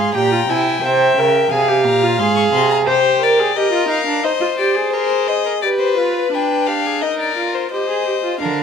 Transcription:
0.00 0.14 G#2 medium
0.00 0.16 G#4 medium
0.00 0.14 F5 medium
0.00 0.13 C6 medium
0.14 0.47 A#2 medium
0.14 0.31 G4 medium
0.14 0.86 G5 medium
0.14 0.51 A#5 medium
0.32 0.38 F4 medium
0.48 0.82 C3 medium
0.48 0.82 E4 medium
0.48 0.86 G#5 medium
0.82 1.16 C3 medium
0.82 1.20 C5 medium
0.82 1.52 E5 medium
0.82 1.53 G5 medium
1.17 1.50 C#3 medium
1.17 1.50 A#4 medium
1.51 1.86 C3 medium
1.51 1.69 G#4 medium
1.51 2.85 F5 medium
1.51 1.85 G#5 medium
1.68 2.04 G4 medium
1.85 2.20 A#2 medium
1.85 2.21 A#5 medium
2.03 2.19 F4 medium
2.19 2.52 G#2 medium
2.19 2.88 G#4 medium
2.19 2.36 C6 medium
2.36 2.43 C#6 medium
2.53 2.87 C3 medium
2.53 2.70 C6 medium
2.70 2.77 A#5 medium
2.86 3.54 G4 medium
2.86 3.21 C5 medium
2.86 3.25 C5 loud
3.21 3.40 A#4 medium
3.21 3.58 D5 medium
3.39 3.56 G#4 medium
3.56 3.72 G4 medium
3.56 4.26 A#4 medium
3.56 3.90 D#5 medium
3.72 3.88 F4 medium
3.88 4.06 D#4 medium
3.88 4.25 F5 medium
4.06 4.23 D4 medium
4.24 4.31 D#4 medium
4.24 4.94 C5 medium
4.24 4.58 D#5 medium
4.40 4.47 F4 medium
4.58 4.76 G4 medium
4.58 4.92 D5 medium
4.75 5.63 G#4 medium
4.93 5.30 A#4 medium
4.93 5.29 C5 medium
5.28 5.45 C5 medium
5.28 5.61 D#5 medium
5.45 5.52 A#4 medium
5.62 5.96 G4 medium
5.62 6.31 B4 medium
5.62 5.69 D5 medium
5.80 5.99 C5 medium
5.97 6.31 F4 medium
5.97 6.35 B4 medium
6.32 7.04 D4 medium
6.32 6.69 B4 medium
6.32 6.68 G5 medium
6.67 6.87 G4 medium
6.67 7.03 F5 medium
6.86 7.03 G#4 medium
7.01 7.36 D#4 medium
7.01 7.71 A#4 medium
7.01 7.19 D#5 medium
7.20 7.56 D5 medium
7.37 7.71 F4 medium
7.54 7.71 C5 medium
7.72 7.88 G4 medium
7.72 8.40 C5 medium
7.72 8.40 D#5 medium
7.89 8.06 G#4 medium
8.07 8.13 G4 medium
8.24 8.40 F4 medium
8.40 8.62 D3 medium
8.40 8.62 D4 medium
8.40 8.62 A#4 medium
8.40 8.62 F5 medium

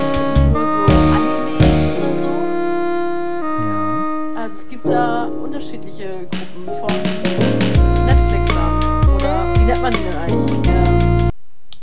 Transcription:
0.00 0.88 D#3 medium
0.00 0.49 C#4 medium
0.00 0.89 D#4 medium
0.00 0.89 F#4 medium
0.00 0.89 C#5 medium
0.00 1.98 D#5 loud
0.00 0.53 G#5 medium
0.00 maracas soft
0.14 muted fretless electric bass stroke soft
0.14 closed hi-hat medium
0.14 maracas soft
0.35 0.51 C#2 medium
0.35 closed hi-hat soft
0.35 maracas soft
0.55 1.58 D#4 medium
0.88 1.13 D#2 loud
0.88 1.13 D#3 medium
0.88 1.14 D#4 loud
0.88 1.14 F#4 medium
0.88 1.14 C#5 loud
0.88 1.14 F5 medium
0.88 kick loud
0.88 snare loud
0.88 crash medium
1.60 1.86 D#2 loud
1.60 1.85 D#3 medium
1.60 1.85 D#4 medium
1.60 1.86 F#4 medium
1.60 1.86 C#5 medium
1.60 1.86 F5 medium
1.60 kick loud
1.60 snare loud
1.60 crash medium
1.95 4.81 D#3 medium
1.95 4.82 F#3 soft
1.95 4.81 D#4 soft
1.95 4.82 F4 soft
1.95 3.43 F4 medium
1.95 4.83 G#4 medium
1.95 4.83 C#5 medium
3.42 4.50 D#4 medium
4.84 7.34 D#3 medium
4.84 7.34 D#4 medium
4.84 6.63 F4 medium
4.84 6.63 F#4 medium
4.84 6.64 G#4 medium
4.84 6.64 C#5 medium
6.33 snare soft
6.67 6.86 G#4 soft
6.67 6.86 F5 medium
6.86 7.21 F#4 medium
6.86 7.21 D#5 medium
6.86 snare medium
7.05 snare medium
7.23 7.57 F4 soft
7.23 7.57 C#5 medium
7.23 snare medium
7.37 10.23 A#2 medium
7.37 10.24 G#3 medium
7.37 7.46 C4 soft
7.37 10.25 D#4 medium
7.37 10.25 C5 medium
7.37 snare medium
7.46 10.27 C#4 medium
7.61 snare medium
7.75 10.60 A#1 medium
7.75 8.52 F4 medium
7.75 kick loud
7.75 closed hi-hat medium
7.96 closed hi-hat soft
8.11 kick medium
8.11 closed hi-hat medium
8.30 closed hi-hat soft
8.47 9.05 D#4 medium
8.47 cross-stick loud
8.47 closed hi-hat medium
8.82 closed hi-hat medium
9.03 kick medium
9.03 closed hi-hat soft
9.07 9.20 C#4 medium
9.20 10.26 F4 medium
9.20 cross-stick soft
9.20 closed hi-hat medium
9.55 kick medium
9.55 closed hi-hat medium
9.75 closed hi-hat soft
9.92 cross-stick medium
9.92 closed hi-hat medium
10.12 closed hi-hat soft
10.27 11.30 A#2 medium
10.27 11.30 G#3 medium
10.27 10.35 C4 soft
10.27 11.30 D#4 medium
10.27 11.30 A#4 medium
10.27 closed hi-hat soft
10.35 11.30 C#4 medium
10.48 cross-stick soft
10.48 closed hi-hat soft
10.64 11.30 A#1 medium
10.64 11.30 F4 medium
10.64 closed hi-hat medium
10.85 closed hi-hat soft
11.00 closed hi-hat medium
11.19 closed hi-hat soft

